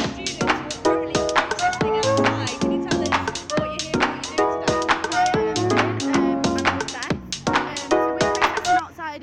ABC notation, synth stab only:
X:1
M:4/4
L:1/16
Q:"Swing 16ths" 1/4=136
K:B
V:1 name="Synth stab"
z3 [B,CDFA] z3 [EFGBd]2 z [EFGBd] z4 z | z3 [=A,B,CEG] z3 [F,G,^A,C^E]2 z [F,G,A,CE] z4 z | z3 [B,CDFA] z3 [EFGBd]2 z [EFGBd] z4 z | z3 [=A,B,CEG] z3 [F,G,^A,C^E]2 z [F,G,A,CE] z4 z |
z3 [B,CDFA] z3 [EFGBd]2 z [EFGBd] z4 z |]